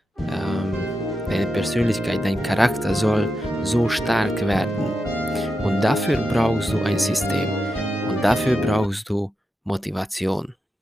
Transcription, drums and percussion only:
0.18 concert bass drum, snare, crash
0.72 concert bass drum, snare
1.26 concert bass drum, snare
1.80 concert bass drum, snare
2.08 snare
2.35 concert bass drum, snare
2.89 concert bass drum, snare
3.44 concert bass drum, snare
3.98 concert bass drum, snare
4.25 snare
4.51 concert bass drum, snare, crash
5.06 concert bass drum, snare
5.59 concert bass drum, snare
6.14 concert bass drum, snare
6.40 snare
6.67 concert bass drum, snare
7.21 concert bass drum, snare
7.75 concert bass drum, snare
8.30 concert bass drum, snare
8.84 concert bass drum, snare, crash

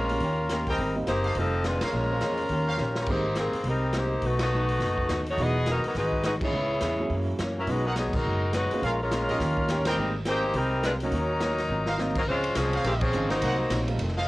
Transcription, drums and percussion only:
0.09 open hi-hat
0.20 kick, open hi-hat
0.49 snare, closed hi-hat
0.67 kick, open hi-hat
0.78 kick, open hi-hat
1.07 snare, closed hi-hat
1.24 open hi-hat
1.35 kick, open hi-hat
1.64 snare, closed hi-hat
1.81 snare, ride
2.21 snare, closed hi-hat
2.38 open hi-hat
2.49 kick, open hi-hat
2.78 snare
2.96 snare
3.06 kick, crash
3.35 snare, closed hi-hat
3.53 open hi-hat
3.64 kick, open hi-hat
3.93 snare, closed hi-hat
4.22 kick, open hi-hat
4.39 snare, ride
4.69 open hi-hat
4.80 kick, snare, open hi-hat
4.97 kick
5.09 snare, closed hi-hat
5.26 open hi-hat
5.38 kick, open hi-hat
5.66 snare, closed hi-hat
5.84 open hi-hat
5.95 kick, snare, open hi-hat
6.12 kick
6.23 snare, closed hi-hat
6.41 kick, crash
6.81 snare, closed hi-hat
7.10 kick, open hi-hat
7.39 snare, closed hi-hat
7.67 kick, open hi-hat
7.96 snare, closed hi-hat
8.13 kick, crash
8.53 snare, closed hi-hat
8.71 open hi-hat
8.82 kick, open hi-hat
9.11 snare, closed hi-hat
9.29 open hi-hat
9.40 kick, snare, open hi-hat
9.57 kick
9.69 snare, closed hi-hat
9.85 snare, ride
10.25 snare, closed hi-hat
10.54 kick, open hi-hat
10.83 snare, closed hi-hat
11.00 open hi-hat
11.12 kick, open hi-hat
11.40 snare, closed hi-hat
11.58 snare, open hi-hat
11.86 snare
11.98 snare
12.15 kick, crash
12.27 kick
12.44 ride
12.55 kick, snare, hi-hat pedal, ride
12.73 ride
12.84 kick, ride
13.01 kick, crash
13.13 hi-hat pedal
13.30 snare, ride
13.42 kick, ride
13.70 kick, snare, hi-hat pedal, ride
13.88 ride
13.99 kick, ride
14.08 snare
14.18 snare

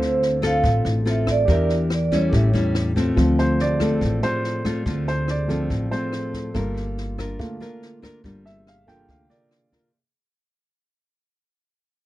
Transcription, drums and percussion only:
0.01 snare
0.22 snare
0.43 kick, cross-stick, snare
0.64 kick, snare
0.85 snare
1.06 snare
1.27 kick, cross-stick, snare
1.48 kick, snare
1.69 snare
1.90 cross-stick, snare
2.12 kick, snare
2.33 kick, snare
2.54 snare
2.75 cross-stick, snare
2.96 kick, snare
3.17 kick, cross-stick, snare
3.38 snare
3.59 snare
3.80 kick, cross-stick, snare
4.01 kick, snare
4.22 snare
4.44 snare
4.65 kick, cross-stick, snare
4.86 kick, snare
5.07 snare
5.28 cross-stick, snare
5.49 kick, snare
5.70 kick, snare
5.92 snare
6.13 cross-stick, snare
6.33 kick, snare
6.55 kick, cross-stick, snare
6.76 snare
6.98 snare
7.18 kick, cross-stick, snare
7.39 kick, snare
7.61 snare
7.82 snare
8.03 kick, cross-stick, snare
8.24 kick, snare
8.46 snare
8.67 cross-stick, snare
8.88 kick, snare
9.08 kick, snare
9.30 snare
9.51 cross-stick, snare
9.72 kick, snare

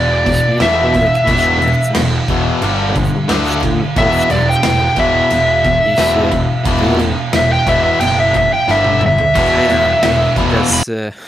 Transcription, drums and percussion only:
0.26 kick, crash
0.60 snare, crash
0.94 kick, crash
1.27 kick, crash
1.62 crash
1.95 snare, crash
2.28 kick, crash
2.62 crash
2.95 kick, crash
3.29 snare, crash
3.63 kick, crash
3.96 kick, crash
4.30 crash
4.63 snare, crash
4.96 kick, crash
5.30 crash
5.64 kick, crash
5.98 snare, crash
6.31 kick, crash
6.65 kick, crash
6.99 crash
7.33 snare, crash
7.67 kick, crash
8.00 crash
8.34 kick, crash
8.68 snare
8.84 high tom
9.01 mid tom
9.18 floor tom
9.35 kick, crash
9.70 crash
10.03 snare, crash
10.36 kick, crash
10.69 crash

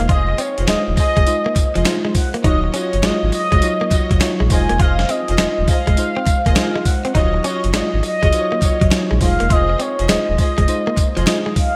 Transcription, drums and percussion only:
0.09 kick, closed hi-hat
0.38 closed hi-hat, tambourine
0.58 closed hi-hat
0.68 snare, clap, closed hi-hat, tambourine
0.97 kick, open hi-hat, tambourine
1.17 kick, closed hi-hat
1.27 closed hi-hat, tambourine
1.56 kick, clap, closed hi-hat, tambourine
1.75 closed hi-hat
1.85 snare, clap, closed hi-hat, tambourine
2.15 kick, open hi-hat, tambourine
2.34 closed hi-hat
2.44 kick, closed hi-hat
2.74 closed hi-hat, tambourine
2.93 closed hi-hat
3.03 snare, clap, closed hi-hat, tambourine
3.32 open hi-hat, tambourine
3.52 kick, closed hi-hat
3.62 closed hi-hat, tambourine
3.91 kick, clap, closed hi-hat, tambourine
4.11 kick, closed hi-hat
4.21 snare, clap, closed hi-hat, tambourine
4.50 kick, open hi-hat, tambourine
4.69 closed hi-hat
4.80 kick, closed hi-hat
4.99 snare
5.09 closed hi-hat, tambourine
5.28 closed hi-hat
5.38 snare, clap, closed hi-hat, tambourine
5.68 kick, open hi-hat, tambourine
5.87 kick, closed hi-hat
5.97 closed hi-hat, tambourine
6.26 kick, clap, closed hi-hat, tambourine
6.46 kick, closed hi-hat
6.56 snare, clap, closed hi-hat, tambourine
6.85 kick, open hi-hat, tambourine
7.05 closed hi-hat
7.15 kick, closed hi-hat
7.44 closed hi-hat, tambourine
7.64 closed hi-hat
7.74 snare, clap, closed hi-hat, tambourine
8.03 open hi-hat, tambourine
8.23 kick, closed hi-hat
8.33 closed hi-hat, tambourine
8.62 kick, clap, closed hi-hat, tambourine
8.81 kick, closed hi-hat
8.91 snare, clap, closed hi-hat, tambourine
9.21 kick, open hi-hat, tambourine
9.40 closed hi-hat
9.50 kick, closed hi-hat
9.80 closed hi-hat, tambourine
9.99 closed hi-hat
10.09 snare, clap, closed hi-hat, tambourine
10.38 kick, open hi-hat, tambourine
10.58 kick, closed hi-hat
10.68 closed hi-hat, tambourine
10.97 kick, clap, closed hi-hat, tambourine
11.17 closed hi-hat
11.27 snare, clap, closed hi-hat, tambourine
11.56 kick, open hi-hat, tambourine

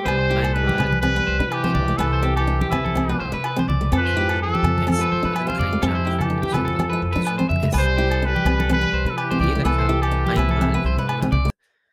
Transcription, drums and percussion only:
0.08 low agogo
0.44 low agogo
0.69 high conga
0.80 low conga, low agogo
0.93 high conga
1.03 high conga, low agogo
1.52 low agogo
1.64 high conga
1.75 low conga
2.00 low agogo
2.37 low agogo
2.61 high conga
2.72 low conga, low agogo
2.86 high conga
2.97 high conga, low agogo
3.44 low agogo
3.59 high conga
3.70 low conga
3.93 low agogo
4.29 low agogo
4.55 high conga
4.64 low conga, low agogo
4.78 high conga
4.88 high conga, low agogo
5.36 low agogo
5.50 high conga
5.61 low conga
5.83 low agogo
6.21 low conga, low agogo
6.43 high conga
6.54 low conga, low agogo
6.68 high conga
6.79 high conga, low agogo
7.27 low agogo
7.40 high conga
7.51 low conga
7.63 low conga
7.74 low agogo
8.12 low agogo
8.36 high conga
8.46 low conga, low agogo
8.60 high conga
8.70 high conga, low agogo
9.18 low agogo
9.31 high conga
9.44 low conga
9.66 low agogo
10.03 low agogo
10.27 high conga
10.36 low conga, low agogo
10.49 high conga
10.61 high conga, low agogo
11.09 low agogo
11.22 high conga
11.32 low conga

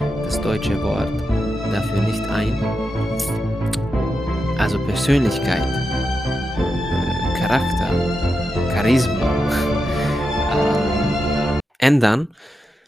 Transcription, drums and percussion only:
0.30 taiko
0.48 taiko mid
0.64 taiko mid
1.13 taiko mid
1.29 taiko
1.46 taiko mid
1.79 taiko mid
1.95 taiko
2.45 taiko
2.61 taiko mid
2.94 taiko
3.11 taiko mid
3.28 taiko mid
3.77 taiko mid
3.93 taiko
4.10 taiko mid
4.43 taiko mid
4.60 taiko
5.09 taiko
5.26 taiko mid
5.58 taiko
5.75 taiko mid
5.92 taiko mid
6.41 taiko mid
6.57 taiko
6.74 taiko mid
7.07 taiko mid
7.23 taiko
7.73 taiko
7.89 taiko mid
8.22 taiko
8.39 taiko mid
8.55 taiko mid
8.72 taiko low-mid
8.88 taiko mid
9.04 taiko low
9.21 taiko
9.38 taiko mid
9.70 taiko mid
9.87 taiko
10.36 taiko
10.53 taiko mid
10.86 taiko
11.02 taiko mid
11.19 taiko mid

